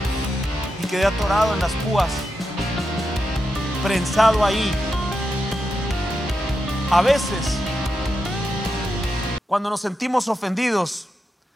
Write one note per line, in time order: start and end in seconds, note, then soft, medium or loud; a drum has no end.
0.05 0.23 C2 medium
0.05 0.23 C3 medium
0.05 0.24 G3 loud
0.05 0.24 C4 loud
0.05 kick loud
0.05 crash loud
0.24 0.42 C2 medium
0.24 0.40 C3 medium
0.24 0.40 G3 medium
0.24 ride medium
0.43 0.62 D2 loud
0.43 0.63 D3 medium
0.43 0.63 A3 loud
0.43 0.63 D4 loud
0.43 kick medium
0.43 ride medium
0.63 ride medium
0.82 snare loud
0.82 ride loud
1.02 1.20 A#1 loud
1.02 1.21 A#2 medium
1.02 1.22 F3 loud
1.02 1.21 A#3 loud
1.02 kick loud
1.02 ride medium
1.22 1.58 D#2 loud
1.22 1.60 D#3 loud
1.22 1.60 A#3 loud
1.22 1.60 D#4 loud
1.22 kick loud
1.22 ride loud
1.41 ride medium
1.61 1.79 C2 medium
1.61 1.80 C3 loud
1.61 1.80 G3 loud
1.61 1.80 C4 loud
1.61 kick loud
1.61 ride loud
1.80 1.98 C2 medium
1.80 1.96 C3 medium
1.80 1.96 G3 medium
1.80 ride medium
2.00 2.18 D2 loud
2.00 2.19 D3 loud
2.00 2.19 A3 medium
2.00 2.19 D4 loud
2.00 kick loud
2.00 ride loud
2.19 ride medium
2.39 snare medium
2.58 2.76 A#1 loud
2.58 2.77 A#2 loud
2.58 2.77 F3 medium
2.58 2.77 A#3 medium
2.58 snare medium
2.78 3.14 D#2 medium
2.78 3.16 D#3 medium
2.78 3.16 A#3 loud
2.78 3.17 D#4 loud
2.78 3.18 F4 medium
2.78 snare medium
2.98 snare loud
3.16 3.32 C2 medium
3.16 3.35 C3 medium
3.16 3.35 G3 medium
3.16 3.35 C4 loud
3.16 3.55 D#4 medium
3.16 kick loud
3.16 crash medium
3.36 3.51 C2 medium
3.36 3.54 C3 medium
3.36 3.54 G3 medium
3.36 kick medium
3.36 crash medium
3.55 3.86 C2 medium
3.55 3.73 C3 medium
3.55 3.73 G3 medium
3.55 3.74 D4 medium
3.55 crash medium
3.74 3.93 C3 medium
3.74 3.93 G3 medium
3.74 4.13 C4 medium
3.74 4.33 C4 medium
3.74 crash medium
3.94 4.10 C2 medium
3.94 4.12 C3 medium
3.94 4.12 G3 medium
3.94 snare loud
3.94 crash medium
4.14 4.30 A#1 medium
4.14 4.32 C3 medium
4.14 4.32 G3 medium
4.14 4.32 D4 medium
4.14 crash medium
4.33 4.49 C2 medium
4.33 4.51 C3 medium
4.33 4.51 G3 medium
4.33 4.73 C4 loud
4.33 4.52 D#4 medium
4.33 kick medium
4.33 crash medium
4.52 4.69 C2 medium
4.52 4.71 C3 medium
4.52 4.71 G3 medium
4.52 4.72 C4 loud
4.52 4.72 D#4 medium
4.52 crash medium
4.73 4.88 C2 medium
4.73 4.91 C3 medium
4.73 4.91 G3 loud
4.73 4.92 C4 loud
4.73 4.92 D#4 medium
4.73 kick loud
4.73 crash medium
4.92 5.08 C2 medium
4.92 5.10 C3 medium
4.92 5.10 G3 medium
4.92 5.12 F4 medium
4.92 kick medium
4.92 crash medium
5.11 5.43 C2 medium
5.11 5.30 C3 medium
5.11 5.30 G3 medium
5.11 5.51 G4 loud
5.11 crash medium
5.31 5.49 C3 medium
5.31 5.50 G3 medium
5.31 5.89 C4 medium
5.31 crash medium
5.51 5.66 C2 medium
5.51 5.69 C3 medium
5.51 5.69 G3 medium
5.51 5.92 G4 loud
5.51 snare loud
5.51 crash medium
5.71 5.86 A#1 medium
5.71 5.88 C3 medium
5.71 5.89 G3 medium
5.71 crash medium
5.90 6.06 G1 medium
5.90 6.08 G2 medium
5.90 6.09 D3 medium
5.90 6.09 G3 loud
5.90 6.28 F4 medium
5.90 kick medium
5.90 crash medium
6.09 6.25 D2 medium
6.09 6.28 G2 medium
6.09 6.29 D3 medium
6.09 6.28 G3 loud
6.09 crash medium
6.29 6.45 C2 medium
6.29 6.47 C3 medium
6.29 6.48 G3 medium
6.29 6.48 C4 loud
6.29 6.67 D#4 medium
6.29 kick loud
6.29 crash medium
6.49 6.64 C2 medium
6.49 6.67 C3 medium
6.49 6.67 G3 medium
6.49 kick medium
6.49 crash medium
6.68 6.99 C2 medium
6.68 6.86 C3 medium
6.68 6.87 G3 medium
6.68 6.87 D4 medium
6.68 crash medium
6.87 7.06 C3 medium
6.87 7.06 G3 medium
6.87 7.45 C4 medium
6.87 7.48 C4 medium
6.87 crash medium
7.08 7.23 C2 loud
7.08 7.25 C3 medium
7.08 7.26 G3 medium
7.08 snare loud
7.08 crash medium
7.27 7.43 A#1 medium
7.27 7.45 C3 medium
7.27 7.45 G3 medium
7.27 crash medium
7.46 7.62 C2 medium
7.46 7.65 C3 medium
7.46 7.65 G3 medium
7.46 7.85 C4 medium
7.46 7.65 D#4 medium
7.46 kick medium
7.46 crash medium
7.66 7.82 C2 medium
7.66 7.85 C3 medium
7.66 7.85 G3 medium
7.66 7.85 C4 medium
7.66 7.86 D#4 medium
7.66 snare soft
7.66 crash medium
7.85 8.01 C2 medium
7.85 8.05 C3 loud
7.85 8.05 G3 medium
7.85 8.05 C4 loud
7.85 8.27 D#4 medium
7.85 kick loud
7.85 crash medium
8.06 8.21 C2 medium
8.06 8.23 C3 medium
8.06 8.24 G3 medium
8.06 kick medium
8.06 crash medium
8.25 8.55 A1 medium
8.25 8.43 C3 medium
8.25 8.43 G3 medium
8.25 8.92 G4 loud
8.25 crash medium
8.43 8.63 C3 medium
8.43 8.63 G3 medium
8.43 8.62 C4 medium
8.43 crash medium
8.64 8.79 A#1 medium
8.64 8.83 A#2 medium
8.64 8.83 F3 medium
8.64 8.83 A#3 medium
8.64 snare loud
8.64 crash medium
8.84 8.99 G1 medium
8.84 9.02 A#2 medium
8.84 9.02 F3 medium
8.84 crash medium
8.92 9.19 F4 loud
9.03 9.19 A#1 medium
9.03 9.22 A#2 medium
9.03 9.22 F3 medium
9.03 9.22 A#3 medium
9.03 kick medium
9.03 crash medium
9.23 9.38 B1 medium
9.23 9.38 A#2 medium
9.23 9.38 F3 medium
9.23 9.38 A#3 loud
9.23 crash medium